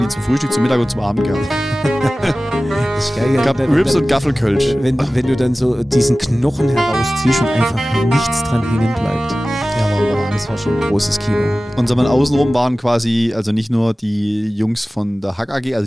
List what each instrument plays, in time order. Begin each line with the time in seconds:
0.01 saxophone section G#3
0.16 fingered electric bass G#1
0.49 nylon-string guitar C4 D#4 G#4
0.83 fingered electric bass C2
1.17 fingered electric bass C2, nylon-string guitar C4 D#4 G#4
1.34 saxophone section C#4
1.51 fingered electric bass G#1, saxophone section D#4
1.84 nylon-string guitar C4 D#4 G#4, saxophone section C#4
2.01 saxophone section C4
2.18 fingered electric bass G#1, saxophone section G#3
2.35 fingered electric bass G#1, saxophone section A#3
2.52 fingered electric bass D#2, saxophone section A#3, nylon-string guitar C4 D#4 G#4
2.69 saxophone section G#3
2.86 fingered electric bass G#1
3.19 saxophone section G#3, nylon-string guitar C4 D#4 G#4
3.38 saxophone section A#3
3.54 fingered electric bass G#1, saxophone section G#3
3.71 fingered electric bass G#1
3.88 fingered electric bass D#2, nylon-string guitar C4 D#4 G#4
4.22 fingered electric bass C#2
4.55 nylon-string guitar C#4 F4 G#4
4.89 fingered electric bass C#2
5.06 fingered electric bass C#2
5.23 fingered electric bass G#1, nylon-string guitar C#4 F4 A#4
5.58 fingered electric bass C#2
5.91 nylon-string guitar C#4 F4 G#4
6.26 fingered electric bass C#2
6.42 fingered electric bass C#2
6.58 fingered electric bass G#1, nylon-string guitar C#4 F4 G#4
6.76 saxophone section F4
6.93 fingered electric bass D#2, saxophone section G4
7.27 nylon-string guitar A#3 D#4 G4, saxophone section F4
7.44 saxophone section D#4
7.60 fingered electric bass D#2, saxophone section A#3
7.77 fingered electric bass D#2, saxophone section C4
7.94 fingered electric bass A#1, nylon-string guitar A#3 D#4 G4, saxophone section C4
8.11 saxophone section A#3
8.28 fingered electric bass D#2
8.61 nylon-string guitar A#3 D#4 F4, saxophone section A#3
8.79 saxophone section C4
8.95 fingered electric bass D#2, saxophone section A#3
9.13 fingered electric bass D#2
9.29 fingered electric bass A#1, nylon-string guitar A#3 D#4 A#4
9.45 saxophone section C#4
9.62 fingered electric bass G#1, saxophone section D#4
9.97 nylon-string guitar C4 D#4 G#4
10.14 saxophone section C4
10.31 fingered electric bass G#1, saxophone section G#3
10.48 fingered electric bass G#1, saxophone section A#3
10.65 fingered electric bass D#2, nylon-string guitar C4 D#4 G#4
10.81 saxophone section A#3
10.99 fingered electric bass G#1, saxophone section G#3
11.33 nylon-string guitar C4 D#4 G#4
11.67 fingered electric bass G#1
11.84 fingered electric bass G#1
12.00 fingered electric bass D#2, nylon-string guitar C4 D#4 G#4
12.34 fingered electric bass G#1, nylon-string guitar C4 D#4 G#4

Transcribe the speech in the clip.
die zum Frühstück, zum Mittag und zum Abend gehabt. Das ist geil. Gab wenn, Rips wenn, und Gaffelkölsch. Wenn, wenn du dann so diesen Knochen herausziehst und einfach nichts dran hängen bleibt. Ja, war überragend. Ja, das war schon ein großes Kino. Und so, außenrum waren quasi, also nicht nur die Jungs von der Hack AG, also